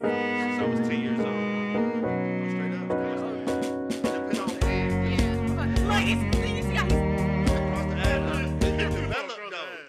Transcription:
<<
  \new Staff \with { instrumentName = "Upright piano" } { \time 4/4 \key fis \major \tempo 4 = 105 <b dis' gis' ais'>4 <b, dis' gis' ais'>4 <b dis' gis' ais'>4 <b dis' gis' ais'>8 <cis' dis' fis' b'>8~ | <cis' dis' fis' b'>8 r8 <cis' dis' fis' b'>4 <cis' dis' fis' b'>4 <cis' dis' fis' b'>4 | <ais cis' fis' ais'>4 <ais cis' fis' ais'>4 <ais cis' fis' ais'>4 <ais cis' fis' ais'>4 | <ais dis' g' ais'>4 <ais dis' g' cis''>4 <ais dis' g' cis''>4 <ais dis' g' ais'>4 | }
  \new Staff \with { instrumentName = "Upright piano" } { \clef bass \time 4/4 \key fis \major gis,4. r2 b,8~ | b,4 r2. | r1 | dis4. r2 r8 | }
  \new Staff \with { instrumentName = "Cello" } { \time 4/4 \key fis \major b4 ais8. ais16 gis4 ais8 fis8~ | fis4. r2 r8 | fis4 ais8. ais4 gis8. g8~ | g2.~ g8 r8 | }
  \new Staff \with { instrumentName = "Picked electric bass" } { \clef bass \time 4/4 \key fis \major r1 | r1 | fis,,8 fis,,8 fis,,8 fis,,8 fis,,8 fis,,8 fis,,8 cis,8 | dis,8 dis,8 dis,8 dis,8 dis,8 dis,8 dis,8 g,,8 | }
  \new DrumStaff \with { instrumentName = "Drums" } \drummode { \time 4/4 r4 r4 r4 r4 | r4 r4 sn16 sn8 sn16 sn8 sn16 sn16 | <hh bd>8 hh8 <hh bd sn>16 hh16 hh8 <hh bd>8 hh16 hh16 <hh bd sn>8 hh8 | <hh bd>8 hh8 <hh bd sn>8 hh8 <hh bd>8 hh16 hh16 <hh bd sn>8 hh8 | }
>>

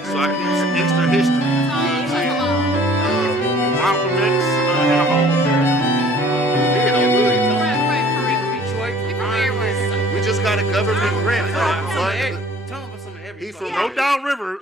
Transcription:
<<
  \new Staff \with { instrumentName = "Violin" } { \time 3/4 \key g \major \tempo 4 = 81 b''4 a''16 g''16 fis''16 g''16 a''8 g''8 | fis''8 b''8 a''4 g''16 fis''16 e''16 d''16 | a''4 g''16 fis''16 e''16 d''16 e''16 fis''16 g''16 a''16 | fis''2 a''4 |
g''2.~ | g''2. | }
  \new Staff \with { instrumentName = "Violin" } { \time 3/4 \key g \major d''2 e''4 | d''4 c''4 b'4 | c''2 a'4 | b'2 a'4 |
b'2.~ | b'2. | }
  \new Staff \with { instrumentName = "Viola" } { \time 3/4 \key g \major d'8 d'8 c'8 b8 cis'8 e'8 | d'16 c'16 d'8 e'8 fis'8 g'4 | fis'8 e'8 d'8 c'8 cis'8 e'8 | fis'8 d'16 e'16 fis'16 g'16 fis'16 e'16 d'16 e'16 fis'16 g'16 |
g'2.~ | g'2. | }
  \new Staff \with { instrumentName = "Cello" } { \clef bass \time 3/4 \key g \major g8 fis8 e8 d8 cis8 b,8 | d8 fis,8 g,8 a,8 b,8 d8 | c4 d8 e8 cis8 b,8 | d8 c8 b,8 a,8 c4 |
g,2.~ | g,2. | }
>>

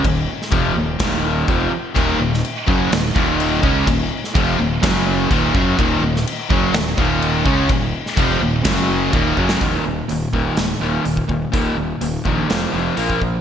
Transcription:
<<
  \new Staff \with { instrumentName = "Distorted electric guitar" } { \clef bass \time 4/4 \key ees \minor \tempo 4 = 125 <ees, bes,>8 r8 <f, c f>8 <ees, bes,>8 <ees, bes, ees>4 <f, c f>8 r8 | <ees, bes, ees>8 <ees, bes,>8 r8 <ges, des ges>8 <ees, bes,>8 <ees, bes, ees>4 <des aes des'>8 | <ees, bes,>8 r8 <f, c f>8 <ees, bes,>8 <ges, des ges>4 <ees, bes, ees>8 <ges, des ges>8 | <ees, bes, ees>8 <ees, bes,>8 r8 <ges, des ges>8 <ees, bes,>8 <ees, bes, ees>4 <des aes des'>8 |
<ees, bes,>8 r8 <f, c f>8 <ees, bes,>8 <ges, des ges>4 <ees, bes, ees>8 <ges, des ges>8 | <ees, bes, ees>8 <ees, bes,>8 <ees, bes,>8 <ees, bes, ees>8 <ees, bes,>8 <ees, bes, ees>8 <ees, bes,>8 <ees, bes,>8 | <ees, bes, ees>8 <ees, bes,>8 <ees, bes,>8 <ees, bes, ees>8 <f, c f>8 <f, c f>8 <bes, f bes>8 <bes, f>8 | }
  \new Staff \with { instrumentName = "Distorted electric guitar" } { \clef bass \time 4/4 \key ees \minor r1 | <ees, bes, ees>8 <ees, bes,>8 r8 <ges, des ges>8 <ees, bes,>8 <ees, bes, ees>4 <des aes des'>8 | <ees, bes,>8 r8 <f, c f>8 <ees, bes,>8 <ges, des ges>4 <ees, bes, ees>8 <ges, des ges>8 | <ees, bes, ees>8 <ees, bes,>8 r8 <ges, des ges>8 <ees, bes,>8 <ees, bes, ees>4 <des aes des'>8 |
<ees, bes,>8 r8 <f, c f>8 <ees, bes,>8 <ges, des ges>4 <ees, bes, ees>8 <ges, des ges>8 | r1 | r1 | }
  \new Staff \with { instrumentName = "Overdriven electric guitar" } { \clef bass \time 4/4 \key ees \minor <ees, bes,>8 r8 <f, c f>8 <ees, bes,>8 <ees, bes, ees>4 <f, c f>8 r8 | <ees, bes, ees>8 <ees, bes,>8 r8 <ges, des ges>8 <ees, bes,>8 <ees, bes, ees>4 <des aes des'>8 | <ees, bes,>8 r8 <f, c f>8 <ees, bes,>8 <ges, des ges>4 <ees, bes, ees>8 <ges, des ges>8 | <ees, bes, ees>8 <ees, bes,>8 r8 <ges, des ges>8 <ees, bes,>8 <ees, bes, ees>4 <des aes des'>8 |
<ees, bes,>8 r8 <f, c f>8 <ees, bes,>8 <ges, des ges>4 <ees, bes, ees>8 <ges, des ges>8 | <ees, bes, ees>8 <ees, bes,>8 <ees, bes,>8 <ees, bes, ees>8 <ees, bes,>8 <ees, bes, ees>8 <ees, bes,>8 <ees, bes,>8 | <ees, bes, ees>8 <ees, bes,>8 <ees, bes,>8 <ees, bes, ees>8 <f, c f>8 <f, c f>8 <bes, f bes>8 <bes, f>8 | }
  \new Staff \with { instrumentName = "Fingered electric bass" } { \clef bass \time 4/4 \key ees \minor ees,,8 r8 f,,8 ees,,8 ees,,4 f,,8 r8 | ees,,8 ees,,8 r8 ges,,8 ees,,8 ees,,4 des,8 | ees,,8 r8 f,,8 ees,,8 ges,,4 ees,,8 ges,,8 | ees,,8 ees,,8 r8 ges,,8 ees,,8 ees,,4 des,8 |
ees,,8 r8 f,,8 ees,,8 ges,,4 ees,,8 ges,,8 | ees,,8 ees,,8 ees,,8 ees,,8 ees,,8 ees,,8 ees,,8 ees,,8 | ees,,8 ees,,8 ees,,8 bes,,8 f,,8 f,,8 bes,,8 bes,,8 | }
  \new DrumStaff \with { instrumentName = "Drums" } \drummode { \time 4/4 <cymc bd>8. sn16 <cymc bd>4 <cymc bd sn>4 <cymc bd>4 | <cymc bd>8. sn16 cymc8 bd8 <cymc sn>8 bd8 cymc8 bd8 | <cymc bd>8. sn16 <cymc bd>4 <cymc bd sn>4 <cymc bd>8 bd8 | <cymc bd>8. sn16 cymc8 bd8 <cymc sn>8 bd8 cymc8 bd8 |
<cymc bd>8. sn16 <cymc bd>4 <cymc bd sn>4 <cymc bd>8 bd16 sn16 | <hho bd>4 hho8 bd8 <hho sn>4 hho16 bd16 bd8 | <hho bd>4 hho8 bd8 <hho sn>4 hho16 bd16 bd8 | }
>>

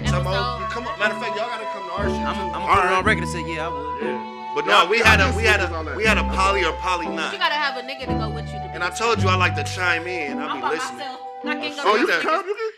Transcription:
<<
  \new Staff \with { instrumentName = "Flute section" } { \time 3/4 \key g \major \tempo 4 = 59 cis'''4 b''4 a''4 | b''4 a''4 g''4 | a''4 g''4 fis''4 | fis''4 g''4. r8 | }
  \new Staff \with { instrumentName = "Violin section" } { \time 3/4 \key g \major e''2 d''8 c''8 | b'4 fis'4 g'8 b'8 | c''4 e''4 d''8 a'8 | b'2~ b'8 r8 | }
  \new Staff \with { instrumentName = "Violin section" } { \time 3/4 \key g \major r4 e''4 d''4 | r4 b'4 b'4 | r4 c''4 b'4 | r4 b'4 b'4 | }
  \new Staff \with { instrumentName = "Viola section" } { \time 3/4 \key g \major r4 <a g'>4 <a fis'>4 | r4 <a fis'>4 <g e'>4 | r4 <g e'>4 <c' e'>4 | r4 <b d'>4 <b d'>4 | }
  \new Staff \with { instrumentName = "Cello section" } { \clef bass \time 3/4 \key g \major cis,4 r4 d,4 | dis,4 r4 e,4 | c,4 r4 d,4 | g,4 r2 | }
  \new Staff \with { instrumentName = "Double bass section" } { \clef bass \time 3/4 \key g \major cis,4 r4 d,4 | dis,4 r4 e,,4 | c,4 r4 d,4 | g,,4 r2 | }
>>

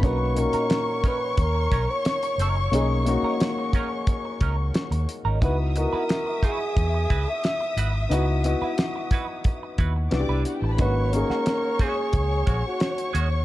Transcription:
<<
  \new Staff \with { instrumentName = "Violin section" } { \time 4/4 \key cis \dorian \tempo 4 = 89 <cis'' cis'''>1~ | <cis'' cis'''>2.~ <cis'' cis'''>8 r8 | <e'' dis'''>1~ | <e'' dis'''>2~ <e'' dis'''>8 r8 <d'' d'''>16. r32 <fis' fis''>32 <g' g''>32 <a' a''>32 <b' b''>32 |
<cis'' cis'''>1 | }
  \new Staff \with { instrumentName = "Flugelhorn" } { \time 4/4 \key cis \dorian b'8 ais'4 b'8 ais'8. cis''8. r8 | r1 | b'8 ais'4 gis'4~ gis'16 e''8. r8 | r1 |
b'8 ais'4 gis'4~ gis'16 fis'8. r8 | }
  \new Staff \with { instrumentName = "Clean electric guitar" } { \time 4/4 \key cis \dorian <cis' dis' ais'>16 r8 <cis' dis' ais'>16 r8 <cis' dis' ais'>16 r8. <cis' dis' ais'>16 r8. <cis' dis' ais'>16 r16 | <cis' dis' ais'>16 r8 <cis' dis' ais'>16 r8 <cis' dis' ais'>16 r8. <cis' dis' ais'>16 r4 <cis' dis' ais'>16 | <e' fis' b'>16 r8 <e' fis' b'>16 r8 <e' fis' b'>16 r8. <e' fis' b'>16 r8. <e' fis' b'>16 r16 | <e' fis' b'>16 r8 <e' fis' b'>16 r8 <e' fis' b'>16 r8. <e' fis' b'>16 r8 <d' e' b'>16 r8 |
<gis cis' fis'>16 r8 <gis cis' fis'>16 r8 <gis cis' fis'>16 r8. <gis cis' fis'>16 r8. <gis cis' fis'>16 r16 | }
  \new Staff \with { instrumentName = "Grand piano" } { \time 4/4 \key cis \dorian <ais cis' dis' fis'>8 <ais, cis' dis' fis'>4. r2 | <ais cis' dis' gis'>8 <ais cis' dis' fis'>4. r2 | <b dis' e' fis'>8 <b e' fis' dis''>4. r2 | <b dis' e' fis'>8 <b e' fis' dis''>4. r4 <b d' e' fis' g'>4 |
<ais cis' dis' fis'>8 <ais cis' dis' gis'>4. r2 | }
  \new Staff \with { instrumentName = "Fingered electric bass" } { \clef bass \time 4/4 \key cis \dorian b,,8. r4 r16 dis,8 b,,16 r8. fis,,8 | b,,8. r4. r16 cis,8 r16 dis,16 r16 gis,,16 | cis,8. r4 r16 e,8 cis,16 r8. gis,,8 | cis,8. r4. r16 dis,8 c,16 c,16 r16 a,,16 |
gis,,8. r4 r16 cis,8 ais,,16 r8. dis,8 | }
  \new DrumStaff \with { instrumentName = "Drums" } \drummode { \time 4/4 <hh bd>8 hh16 hh16 <hh sn>8 <hh bd>8 <hh bd>8 <hh bd>8 <hh sn>16 hh16 hh8 | hh8 hh8 <hh sn>8 <hh bd>8 <hh bd>8 <hh bd>8 <hh sn>16 hh16 hh8 | <hh bd>8 hh8 <hh sn>8 <hh bd>8 <hh bd>8 <hh bd>8 <hh sn>8 hh8 | hh8 hh8 <hh sn>8 <hh bd>8 <hh bd>8 <hh bd>8 <hh sn>8 hh8 |
<hh bd>8 hh16 sn16 <hh sn>8 <hh bd>8 <hh bd>8 <hh bd>8 <hh sn>16 hh16 hh8 | }
>>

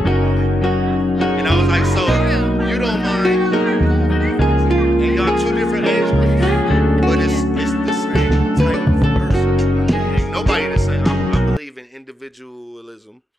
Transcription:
<<
  \new Staff \with { instrumentName = "Hollow-body jazz guitar" } { \time 4/4 \key fis \major \tempo 4 = 104 fis'4 fis'4 fis'8 eis'4 dis'8~ | dis'4. fis'8 ais'4. gis'8 | eis'4 gis'4 ais'4 gis'4 | fis'4 r8 a'8 a'8. b'16 cis''8 a'8 |
fis'4 gis'4 ais'4 gis'4 | }
  \new Staff \with { instrumentName = "Tine electric piano" } { \time 4/4 \key fis \major <fis cis' dis' ais'>4. r8 <fis cis' dis' gis'>4. <fis b dis' ais'>8~ | <fis b dis' ais'>4 r4 <fis b dis' gis'>4. <gis cis' eis' ais'>8~ | <gis cis' eis' ais'>4 r4 <gis cis' eis' cis''>4. <fis cis' d' a'>8~ | <fis cis' d' a'>4 r4 <fis cis' d' a'>4. r8 |
<fis cis' dis' ais'>4. r8 <fis cis' dis' ais'>4. <fis b dis' ais'>8 | }
  \new Staff \with { instrumentName = "Clean electric guitar" } { \time 4/4 \key fis \major <fis cis' dis' ais'>4 <fis cis' dis' ais'>4 <fis cis' dis' ais'>4 <fis cis' dis' ais'>8 <b, fis ais dis' fis'>8~ | <b, fis ais dis' fis'>4 <fis ais dis' fis'>4 <fis ais dis' fis'>4 <fis ais dis' fis'>8 <cis eis ais eis' gis'>8~ | <cis eis ais eis' gis'>4 <eis ais eis' gis'>4 <eis ais eis' gis'>4 <eis ais eis' gis'>8 <d a cis' fis' a'>8~ | <d a cis' fis' a'>4 <a cis' fis' a'>4 <a cis' fis' a'>4 <a cis' fis' a'>4 |
<fis cis' dis' ais'>4 <fis cis' dis' ais'>4 <fis cis' dis' ais'>4 <fis cis' dis' ais'>8 <b, fis ais dis' fis'>8 | }
  \new Staff \with { instrumentName = "Fingered electric bass" } { \clef bass \time 4/4 \key fis \major fis,,2~ fis,,8 fis,,4 b,,8~ | b,,2~ b,,8 dis,4 cis,8~ | cis,2~ cis,8 cis,4 d,8~ | d,2 cis,16 cis,16 r16 d,16 r16 d,16 d8 |
fis,,2~ fis,,8 fis,,4 b,,8 | }
  \new DrumStaff \with { instrumentName = "Drums" } \drummode { \time 4/4 r4 r4 r4 r4 | r4 r4 r4 r4 | r4 r4 r4 r4 | r4 r4 sn16 sn8 tommh16 r16 toml16 tomfh16 tomfh16 |
<hh bd>8 hh8 <hh sn>8 <hh bd>8 <hh bd>8 <hh bd>8 <hh sn>8 <hh bd>8 | }
>>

